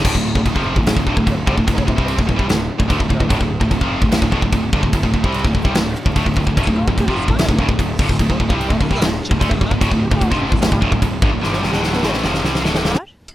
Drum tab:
CC |x---x---x---x---|x---x---x---x---|x---x---x---x---|x---x---x---x---|
SD |--------o-------|--------o-------|--------o-------|--------o-------|
BD |oo-ooo-o-oooo-oo|oooo-ooo---ooooo|oo-ooo-o-oooo-oo|oooo-ooo---ooooo|

CC |x---x---x---x---|x---x---x---x---|x---x---x---x---|----------------|
SD |--------o-------|--------o-------|--------o-------|oooooooooooooooo|
BD |oo-ooo-o-oooo-oo|oooo-ooo---ooooo|oo-ooo-o-oooo-o-|----------------|